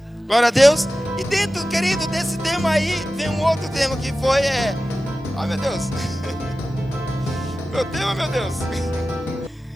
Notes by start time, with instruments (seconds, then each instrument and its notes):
0.57 fingered electric bass C2, nylon-string guitar C3 G3 B3 E4, cavaquinho E4 B4 C5 E5, pandeiro
0.74 nylon-string guitar G3 B3 E4, pandeiro
0.89 cavaquinho E4 B4 C5 E5, pandeiro
1.05 fingered electric bass G2, cavaquinho E4 B4 C5 E5, pandeiro
1.23 nylon-string guitar G2 G3 B3 E4, fingered electric bass G2, pandeiro
1.40 cavaquinho B4 C5 E5, pandeiro
1.56 nylon-string guitar G3 B3 E4, cavaquinho E4 B4 C5 E5, pandeiro
1.72 fingered electric bass G2, cavaquinho B4 C5 E5, pandeiro
1.90 fingered electric bass C2, nylon-string guitar C3, cavaquinho E4 B4 C5 E5, pandeiro
2.07 nylon-string guitar G3 E4, cavaquinho B4 C5 E5, pandeiro
2.23 pandeiro
2.38 cavaquinho E4 B4 C5 E5, pandeiro
2.57 fingered electric bass G2, nylon-string guitar G2 G3 B3 E4, pandeiro
2.75 cavaquinho B4 C5 E5, pandeiro
2.90 nylon-string guitar G3 B3 E4, cavaquinho E4 B4 C5 E5, pandeiro
3.06 fingered electric bass A1, cavaquinho B4 C5 E5, pandeiro
3.23 fingered electric bass G1, nylon-string guitar G2 F3 A#3 D4, cavaquinho G4 A#4 D5 F5, pandeiro
3.40 nylon-string guitar F3 A#3 D4, pandeiro
3.57 cavaquinho G4 A#4 D5 F5, pandeiro
3.72 fingered electric bass D2, cavaquinho G4 A#4 D5 F5, pandeiro
3.91 fingered electric bass D2, nylon-string guitar D3 F3 A#3 D4, pandeiro
4.08 cavaquinho A#4 D5 F5, pandeiro
4.22 nylon-string guitar F3 A#3 D4, cavaquinho G4 A#4 D5 F5, pandeiro
4.39 fingered electric bass G2, cavaquinho A#4 D5 F5, pandeiro
4.57 fingered electric bass C2, nylon-string guitar C3 G3 A#3 E4, cavaquinho E4 A#4 C5 E5, pandeiro
4.75 nylon-string guitar G3 A#3 E4, cavaquinho A#4 C5 E5, pandeiro
4.90 pandeiro
5.06 cavaquinho E4 A#4 C5 E5, pandeiro
5.25 fingered electric bass G2, nylon-string guitar G2 G3 A#3 E4, pandeiro
5.42 cavaquinho A#4 C5 E5, pandeiro
5.57 nylon-string guitar G3 A#3 E4, cavaquinho E4 A#4 C5 E5, pandeiro
5.73 fingered electric bass C2, cavaquinho A#4 C5 E5, pandeiro
5.92 fingered electric bass F2, nylon-string guitar F3 C4 E4 A4, cavaquinho F4 A4 C5 E5, pandeiro
6.09 pandeiro
6.24 cavaquinho F4 A4 C5 E5, pandeiro
6.40 fingered electric bass C2, nylon-string guitar C4 E4 A4, cavaquinho F4 A4 C5 E5, pandeiro
6.59 fingered electric bass C2, nylon-string guitar C3, pandeiro
6.77 nylon-string guitar C4 E4 A4, cavaquinho A4 C5 E5, pandeiro
6.91 cavaquinho F4 A4 C5 E5, pandeiro
7.07 fingered electric bass C2, nylon-string guitar C4 E4 A4, cavaquinho A4 C5 E5, pandeiro
7.26 fingered electric bass F2, nylon-string guitar F3 C4 E4 A4, cavaquinho F4 A4 C5 E5, pandeiro
7.44 cavaquinho A4 C5 E5, pandeiro
7.59 pandeiro
7.74 nylon-string guitar C4 E4 A4, cavaquinho F4 A4 C5 E5, pandeiro
7.93 fingered electric bass C2, nylon-string guitar C3, pandeiro
8.10 nylon-string guitar C4 E4 A4, cavaquinho A4 C5 E5, pandeiro
8.26 cavaquinho F4 A4 C5 E5, pandeiro
8.41 fingered electric bass F2, nylon-string guitar A#3 D4 G4, cavaquinho A4 C5 E5, pandeiro
8.60 fingered electric bass E2, nylon-string guitar E3, cavaquinho G4 A#4 D5 E5, pandeiro
8.78 nylon-string guitar A#3 D4 G4, pandeiro
8.92 cavaquinho G4 A#4 D5 E5, pandeiro
9.08 fingered electric bass A#2, cavaquinho G4 A#4 D5 E5, pandeiro
9.26 fingered electric bass A#2, nylon-string guitar E3 A#3 D4 G4, pandeiro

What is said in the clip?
Glória a Deus. E dentro, querido, desse tema aí, vem um outro tema que foi é. Ai meu Deus. meu tema, meu Deus.